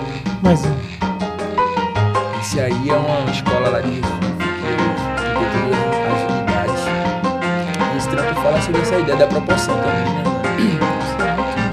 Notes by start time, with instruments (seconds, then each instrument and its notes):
Already playing: upright bass A#1, upright piano C#3 A#3 C4
0.07 high conga, maracas
0.26 cowbell, high conga, low agogo, short guiro, maracas
0.44 upright bass F2, upright piano C#3 A#3 C4, high conga, low conga, low agogo, short guiro, maracas
0.63 cowbell, high conga, low conga, long guiro, maracas
0.82 high conga, maracas
1.01 upright bass F2, cowbell, high conga, low timbale, low agogo, short guiro, maracas
1.20 upright piano G#4 D#5 F5 G#5, high conga, short guiro, maracas
1.39 upright piano G3 G#3 D#4, cowbell, high conga, long guiro, maracas
1.58 upright piano B4 B5, high conga, maracas
1.76 upright piano A#4 A#5, cowbell, high conga, low agogo, short guiro, maracas
1.95 upright bass G#2, upright piano G#4 D#5 F5 G#5, cowbell, high conga, low agogo, short guiro, maracas
2.14 upright piano C5 F5 G#5 C6, cowbell, high conga, long guiro, maracas
2.33 high conga, low agogo, maracas
2.51 upright bass A#1, cowbell, high conga, short guiro, maracas
2.71 cowbell, high conga, low agogo, short guiro, maracas
2.89 upright piano C#3 A#3 C4 C6, cowbell, high conga, low agogo, long guiro, maracas
3.08 upright piano G#5, high conga, maracas
3.27 upright piano F5, cowbell, high conga, low agogo, short guiro, maracas
3.45 upright bass F2, upright piano C#5, high conga, low conga, low agogo, short guiro, maracas
3.65 upright piano C5, cowbell, high conga, low conga, long guiro, maracas
3.84 high conga, high timbale, maracas
4.02 upright bass F2, cowbell, high conga, low timbale, low agogo, short guiro, maracas
4.22 high conga, low timbale, short guiro, maracas
4.40 trombone section G#2 F3, baritone saxophone F3, upright piano F3 F4 F5, high conga, long guiro, maracas
4.60 trombone section G2 D#3, high conga, maracas
4.77 baritone saxophone G#3, upright piano C4 C5 C6, high conga, low agogo, short guiro, maracas
4.97 upright bass C2, trombone section D#3 C4, high conga, low agogo, short guiro, maracas
5.16 trombone section D#3 A#3, upright piano F4 F5 F6, high conga, long guiro, maracas
5.35 trombone section C3 G#3, upright piano C4 C5 C6, high conga, low agogo, maracas
5.53 upright bass A#1, baritone saxophone G3, high conga, short guiro, maracas
5.72 trombone section C#3 A#3, baritone saxophone G#3, upright piano A#3 A#4 A#5, high conga, low agogo, short guiro, maracas
5.92 high conga, low agogo, long guiro, maracas
6.10 upright piano C4 C5 C6, high conga, maracas
6.29 high conga, low agogo, short guiro, maracas
6.47 upright bass F2, trombone section G#2, baritone saxophone F3, upright piano F4 F5 F6, high conga, low conga, low agogo, short guiro, maracas
6.51 trombone section F3
6.67 trombone section A#2 F3, upright piano C4 C5 C6, high conga, long guiro, maracas
6.85 upright bass D#2, baritone saxophone C3, upright piano F3 F4 F5, high conga, maracas
7.04 upright bass F2, high conga, low timbale, low agogo, short guiro, maracas
7.22 upright piano C4 C5 C6, high conga, short guiro, maracas
7.41 trombone section G#2, baritone saxophone F3, upright piano F3 F4 F5, high conga, long guiro, maracas
7.45 trombone section F3
7.60 trombone section G2 D#3, high conga, maracas
7.79 baritone saxophone G#3, upright piano C4 C5 C6, high conga, low agogo, short guiro, maracas
7.98 upright bass C2, trombone section D#3, high conga, low agogo, short guiro, maracas
8.02 trombone section C4
8.17 trombone section D#3, upright piano F4 F5 F6, high conga, long guiro, maracas
8.21 trombone section A#3
8.36 trombone section C3 G#3, upright piano C4 C5 C6, high conga, low agogo, maracas
8.54 upright bass A#1, baritone saxophone G3, high conga, short guiro, maracas
8.74 trombone section C#3 A#3, baritone saxophone G#3, upright piano A#3 A#4 A#5, high conga, low agogo, short guiro, maracas
8.93 high conga, low agogo, long guiro, maracas
9.11 upright piano C4 C5 C6, high conga, maracas
9.30 high conga, low agogo, short guiro, maracas
9.49 upright bass A#2, trombone section C3 G#3, baritone saxophone F3, upright piano F4 F5 F6, high conga, low conga, low agogo, short guiro, maracas
9.68 trombone section C#3 A#3, upright piano C4 C5 C6, high conga, low conga, long guiro, maracas
9.87 upright bass G2, baritone saxophone C3, upright piano F3 F4 F5, high conga, maracas
10.05 upright bass F2, high conga, low agogo, short guiro, maracas
10.25 upright piano C4 C5 C6, high conga, short guiro, maracas
10.44 trombone section G#2 F3, baritone saxophone F3, upright piano F3 F4 F5, cowbell, high conga, long guiro, maracas
10.62 trombone section G2 D#3, high conga, maracas
10.81 baritone saxophone G#3, upright piano C4 C5 C6, cowbell, high conga, low agogo, short guiro, maracas
10.99 upright bass C2, trombone section D#3 C4, cowbell, high conga, low agogo, short guiro, maracas
11.19 trombone section D#3 A#3, upright piano F4 F5 F6, cowbell, high conga, long guiro, maracas
11.38 trombone section C3 G#3, upright piano C4 C5 C6, high conga, low agogo, maracas
11.56 upright bass A#1, baritone saxophone G3, cowbell, high conga, short guiro, maracas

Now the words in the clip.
Mais uma. Esse aí é uma escola lá de Recife que eu pintei todas as, as unidades. E esse trampo fala sobre essa ideia da proporção também, né, mano? Nossa, é alto, hein?